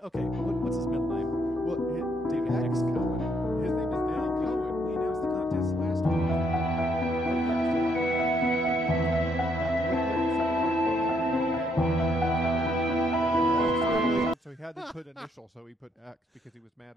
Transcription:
0.14 B1
0.39 E4
0.63 B3
0.87 E4
1.10 G4
1.33 E4
1.56 G4
1.78 B3
2.01 G4
2.25 E4
2.49 B2
2.72 E4
2.96 B1
3.20 D#4
3.44 A3
3.68 D#4
3.93 F#4
4.17 D#4
4.44 F#4
4.69 A3
4.96 F#4
5.23 D#4
5.51 F#2
5.79 D#4
6.05 E2 G3 B3 E4 E5 G5
6.29 B3 E5
6.53 E4 F#5
6.77 B3 E5
7.01 G3 B3
7.24 B3 E4
7.46 E4 E5
7.70 B3 E4
7.94 G3 B4 F#5
8.17 B3 E5
8.40 B3 E4
8.64 B3 E5
8.87 E2 A3 C4 E5
9.11 C4 E5
9.38 E4 F#5
9.65 C4 E5
9.91 A3 C4 A5
10.15 C4 E4
10.39 E4 E5
10.61 C4 E4
10.85 A3 C5
11.09 C4 E5
11.32 C4 E4
11.54 C4 E5
11.77 E2 G3 B3 E4 E5 G5
12.00 B3 E5
12.22 E4 F#5
12.44 G4 E5
12.66 B3 E4
12.90 B3 E4
13.12 G3 E5 B5
13.34 B3 E4
13.57 E4 B4 C6
13.81 G4 E5
14.03 B3 E4
14.26 B3 E5

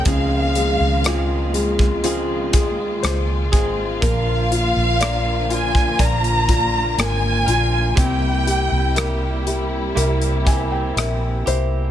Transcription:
Already playing: D#3 A#3
0.05 C#2 C#3 F3 G#3 C4 F4 G#4 F5, kick, closed hi-hat
0.55 G#3, closed hi-hat
0.80 C#2
1.04 F3 G#3 C4 F4 G#4, cross-stick, closed hi-hat
1.54 G#3, closed hi-hat
1.79 kick
2.03 C#3 F3 G#3 C4 F4 G#4, closed hi-hat
2.53 G#3 C4 G#4, kick, closed hi-hat
3.03 C#2 C5, cross-stick, closed hi-hat
3.52 G#1 G#3 C4 G#4, kick, closed hi-hat
4.01 A#1 A#2 D3 F3 A#3 D4 A#4 F5, kick, closed hi-hat
4.51 F4, closed hi-hat
4.76 A#1
5.00 F3 A#3 D4 A#4 D5, cross-stick, closed hi-hat
5.50 F4 G#5, closed hi-hat
5.75 kick
5.99 A#1 A#2 F3 A#3 D4 A#4 D5 A#5, kick, closed hi-hat
6.24 closed hi-hat
6.47 A#3 D4 F4 A#4, kick, closed hi-hat
6.98 G#1 A#3 G#5, cross-stick, closed hi-hat
7.46 A#1 A#3 D4 F4 A#4, closed hi-hat
7.95 C2 C3 G3 A#3 C4 E4 G4 G5, kick, closed hi-hat
8.47 G4, closed hi-hat
8.72 C2
8.95 G3 A#3 E4 G4 A#4, cross-stick, closed hi-hat
9.47 G4, closed hi-hat
9.95 C2 C3 G3 A#3 C4 E4 G4 A#4, closed hi-hat
10.22 closed hi-hat
10.45 A#3 E4 G4 E5 G#5, kick, closed hi-hat
10.72 G5
10.96 A#1 A#4 E5, cross-stick, closed hi-hat
11.46 C2 A#3 E4 G4 C5 E5, closed hi-hat

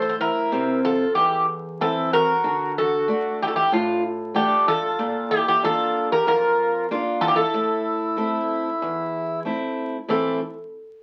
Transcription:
Already playing: A2 A4
0.02 C5
0.09 C5
0.20 E4 A#4
0.52 C3 C4
0.84 F4 A4
1.15 E2 E4 G4
1.81 E3 C4 E4 A4
2.13 F#4 A#4
2.44 D3
2.78 F#4 A4
3.08 A3 D4 F#4
3.42 E4 G4
3.47 F#4 A4
3.54 E4 G4
3.72 A2 D4 F4
4.35 A3 D4 G4 A4
4.67 F4 A4
4.99 A#2
5.30 E4 G4
5.47 E4 G4
5.62 A#3 D4 F4 A4
6.11 G4 A#4
6.26 F2 F4 A#4
6.91 A#3 D4 F4
7.19 F4 A4
7.28 E4 G4
7.34 E4 A4
7.54 A2
8.17 A3 C4 E4
8.82 E2
9.45 A3 C4 E4
10.08 A2 E3 A3 C4 E4 A4

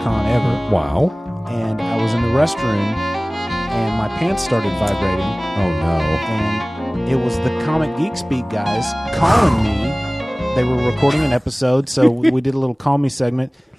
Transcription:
Already playing: F2 F3 A#3
0.01 darbuka tek
0.09 C#2 G#3 C#4, darbuka dum
0.30 F3 G#3 C#4 F4, darbuka tek
0.47 G#1, darbuka tek
0.60 darbuka tek
0.67 F3 G#3 C#4 F4, darbuka tek
0.87 C#2, darbuka tek, darbuka dum
1.07 F3 G#3 C#4 F4, darbuka tek
1.26 G#1, darbuka dum
1.36 darbuka tek
1.45 F3 G#3 C#4 F4, darbuka tek
1.62 F3 G#3 C#4 F4, darbuka tek
1.72 darbuka tek
1.79 A#1 A#3 C#4, darbuka dum
1.99 F3 A#3 C4 C#4 E4 F4, darbuka tek
2.17 F2 C#4 F4, darbuka tek
2.39 F3 A#3 C#4 E4 F4 G4, darbuka tek
2.49 darbuka tek
2.57 A#1 C#4 F4, darbuka tek, darbuka dum
2.68 darbuka tek
2.73 C#4 E4 F4
2.77 F3 A#3 C4 C#4 F4, darbuka tek
2.94 F2 C#4 F4, darbuka dum
3.14 F3 A#3 C#4 E4 F4 G4
3.25 darbuka tek
3.31 F3 A#3 C#4 F4 G#4, darbuka tek
3.43 darbuka tek
3.49 F1 C4 F4, darbuka dum
3.69 F3 G#3 C4 E4 F4 G4, darbuka tek
3.81 darbuka tek
3.87 C2 F4 G#4, darbuka tek
4.08 F3 G#3 F4 G#4, darbuka tek
4.12 C4 F4
4.19 darbuka tek
4.26 F1 C4 G4, darbuka tek, darbuka dum
4.46 C#4 F4, darbuka tek
4.51 F3 G#3 C4 F4
4.64 C2 C4 E4, darbuka dum
4.88 F3 G#3 C4 F4, darbuka tek
4.97 C#4, darbuka tek
5.02 F4, darbuka tek
5.06 F3 G#3 C4 F4
5.15 C#4, darbuka tek
5.20 A#1 A#3, darbuka dum
5.40 C4 E4, darbuka tek
5.45 F3 A#3 C#4 F4
5.53 darbuka tek
5.58 C#4 F4, darbuka tek
5.62 F2
5.79 E4 G4, darbuka tek
5.83 F3 A#3 C#4 F4
5.94 darbuka tek
5.99 A#1 C#4 F4, darbuka tek, darbuka dum
6.12 darbuka tek
6.20 F3 A#3 C4 C#4 E4, darbuka tek
6.24 F4
6.38 F2 C#4 F4, darbuka dum
6.58 F3 A#3 C#4 F4, darbuka tek
6.70 A#3, darbuka tek
6.75 F3 G#3 A#3 C4 C#4 F4, darbuka tek
6.87 darbuka tek
6.94 A#1 F3 A#3, darbuka dum
7.07 darbuka tek
7.15 F3 A#3 C#4 F4, darbuka tek
7.33 F2, darbuka tek
7.55 F3 A#3 C#4 F4
7.64 darbuka tek
7.73 A#1, darbuka tek
7.93 F3 A#3 C#4 F4, darbuka tek
8.04 darbuka tek
8.11 F2, darbuka dum
8.24 darbuka tek
8.31 F3 A#3 C#4 F4, darbuka tek
8.49 F3 A#3 C#4 F4, darbuka tek
8.65 C#2 F4 G#5, darbuka dum
8.75 E4 G5
8.84 F4 G#5
8.88 F3 G#3 C#4 F4, darbuka tek
8.98 darbuka tek
9.05 G#1 C#4 F5, darbuka tek
9.26 F3 G#3 C#4 E4 F4 G5, darbuka tek
9.37 darbuka tek
9.44 C#2 C#4 F5, darbuka tek
9.64 F3 G#3 C4 C#4 F4 E5, darbuka tek
9.82 G#1 C#4 F5, darbuka dum
9.93 darbuka tek
10.03 F3 G#3 C#4 F4, darbuka tek
10.19 F3 G#3 A#3 C#4 F4 C#5, darbuka tek
10.24 G#3 A#3 C5
10.30 C#5
10.38 C#2 G#3 C5, darbuka dum
10.52 darbuka tek
10.58 F3 G#3 A#3 C#4 F4 C#5, darbuka tek
10.76 G#1 G#3 C#5, darbuka tek
10.98 F3 G#3 C4 C#4 F4 E5, darbuka tek
11.14 C#2 C#4 F5, darbuka tek

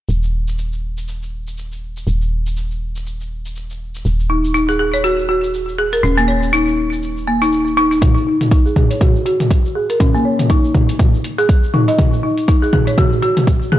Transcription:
0.09 D#1, shaker
0.23 shaker
0.48 shaker
0.58 shaker
0.73 shaker
0.97 shaker
1.08 shaker
1.22 shaker
1.47 shaker
1.58 shaker
1.72 shaker
1.97 shaker
2.07 D#1, shaker
2.21 shaker
2.46 shaker
2.57 shaker
2.71 shaker
2.96 shaker
3.06 shaker
3.21 shaker
3.45 shaker
3.56 shaker
3.70 shaker
3.95 shaker
4.05 D#1, shaker
4.20 shaker
4.30 D#4
4.44 shaker
4.54 D#4, shaker
4.69 G#4, shaker
4.79 G#4
4.94 C#5, shaker
5.04 F#4, shaker
5.19 shaker
5.29 F#4
5.44 shaker
5.54 shaker
5.68 shaker
5.78 G#4
5.93 A#4, shaker
6.03 D#1 C#4, shaker
6.18 A#3, shaker
6.28 C#5
6.43 shaker
6.53 D#4, shaker
6.68 shaker
6.92 shaker
7.03 shaker
7.17 shaker
7.28 A#3
7.42 D#4, shaker
7.53 shaker
7.67 shaker
7.77 D#4
7.91 D#4, shaker
8.02 kick, closed hi-hat, mid tom, shaker
8.17 shaker
8.27 D#4
8.41 closed hi-hat, mid tom, shaker
8.51 D#4, kick, closed hi-hat, shaker
8.66 G#4, shaker
8.76 G#4, kick, closed hi-hat, mid tom
8.90 C#5, closed hi-hat, shaker
9.01 F#4, kick, closed hi-hat, mid tom, shaker
9.16 shaker
9.26 F#4, closed hi-hat
9.40 closed hi-hat, mid tom, shaker
9.51 kick, closed hi-hat, shaker
9.65 shaker
9.75 G#4
9.90 A#4, closed hi-hat, shaker
10.00 C#4, kick, closed hi-hat, mid tom, shaker
10.14 A#3, shaker
10.25 C#5
10.39 closed hi-hat, mid tom, shaker
10.50 D#4, kick, closed hi-hat, shaker
10.64 shaker
10.75 kick, closed hi-hat, mid tom
10.89 closed hi-hat, shaker
10.99 kick, closed hi-hat, mid tom, shaker
11.14 shaker
11.24 closed hi-hat
11.38 G#4, closed hi-hat, shaker
11.49 kick, closed hi-hat, shaker
11.64 shaker
11.74 D#4, mid tom
11.88 D#5, closed hi-hat, shaker
11.99 kick, closed hi-hat, mid tom, shaker
12.13 shaker
12.23 D#4
12.38 closed hi-hat, shaker
12.48 D#4, kick, closed hi-hat, shaker
12.62 G#4, shaker
12.73 G#4, kick, closed hi-hat, mid tom
12.87 C#5, closed hi-hat, shaker
12.98 F#4, kick, closed hi-hat, mid tom, shaker
13.12 shaker
13.22 F#4, closed hi-hat
13.37 closed hi-hat, mid tom, shaker
13.47 kick, closed hi-hat, shaker
13.62 shaker
13.72 G#4, mid tom

